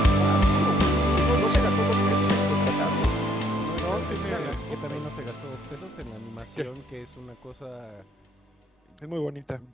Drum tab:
RD |xxxxxxxx|xxxxxxxx|xxxxxxxx|
SD |--o---o-|--------|--------|
BD |oo--o---|o---o---|oo--o---|